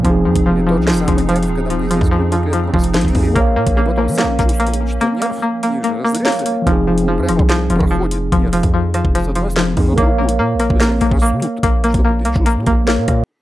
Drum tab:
HH |x--------x--------------x-----x--x--x-x-x-------|x-----x-----------x-----x--------x--x-x-x-o-----|x--------x--------------x-----x--x--x-x-x-------|x-----x-----------x-----x--------x--x-x-x-x-----|
CP |------------------------x-----------------------|------------------------------------x-----------|------------------------x-----------------------|------------------------------------x-----------|
SD |------------------------o-----------------------|------------------------------------o-----------|------------------------o-----------------------|------------------------------------o-----------|
BD |o--------o--------------------o-----------------|---------o--------------------o--------o--o-----|o--------o--------------------o-----------------|------------------------------------------------|

HH |x--------x--------x-----x-----x-----------x-----|x-----x--x--------x-----x-----x-----------o-----|x--------x--------x-----x-----x-----------x-----|x-----x--x--------x-----x-----x-----------x-----|
CP |------------------------x-----------------------|------------------------------------x-----------|------------------------x-----------------------|------------------------------------x-----------|
SD |------------------r-----o-----------------------|------------------r-----------------o-----------|------------------r-----o-----------------------|------------------------------------o-----r-----|
BD |o--------------------o-----------o--------------|o--------o-----------o--------------------o-----|o--------------------o-----------o--------------|o--------o-----------o--------o-----------o-----|